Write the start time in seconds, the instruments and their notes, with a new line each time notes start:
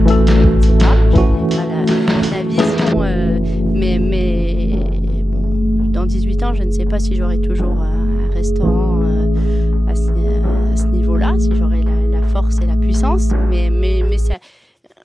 Already playing: analog synth bass A1, tine electric piano E3 A3 C#4 A4, ambient pad A3 F#4, synth texture A3
0.05 tine electric piano E3 A3 C#4, closed hi-hat
0.10 tine electric piano A4
0.27 snare, closed hi-hat
0.44 kick
0.63 closed hi-hat
0.80 snare, closed hi-hat
1.13 analog synth bass A1, tine electric piano E3 A3 C#4, kick, closed hi-hat
1.18 tine electric piano F#4
1.51 closed hi-hat
1.87 snare, closed hi-hat
2.08 snare
2.23 closed hi-hat
2.58 tine electric piano E3 A3 C#4 G#4, snare, closed hi-hat
2.78 snare, closed hi-hat
2.86 snare, closed hi-hat
2.92 analog synth bass F#1, tine electric piano E3 A3 C#4, ambient pad A3 G#4
2.97 tine electric piano F#4
3.30 closed hi-hat
3.49 closed hi-hat
3.66 closed hi-hat
4.01 closed hi-hat
4.37 closed hi-hat
4.55 closed hi-hat
4.72 snare, open hi-hat
4.91 closed hi-hat
5.08 closed hi-hat
5.44 closed hi-hat
5.79 closed hi-hat
6.51 closed hi-hat
6.86 closed hi-hat
7.22 closed hi-hat
7.58 snare, closed hi-hat
7.94 closed hi-hat
8.29 closed hi-hat
8.63 analog synth bass A1, tine electric piano E3 A3 C#4, closed hi-hat
8.68 tine electric piano G#4
9.01 closed hi-hat
9.20 closed hi-hat
9.37 closed hi-hat
9.73 closed hi-hat
10.08 closed hi-hat
10.27 closed hi-hat
10.44 snare, open hi-hat
10.63 closed hi-hat
10.79 closed hi-hat
11.15 closed hi-hat
11.51 closed hi-hat
11.86 closed hi-hat
12.22 closed hi-hat
12.58 closed hi-hat
12.94 closed hi-hat
13.30 snare, closed hi-hat
14.01 closed hi-hat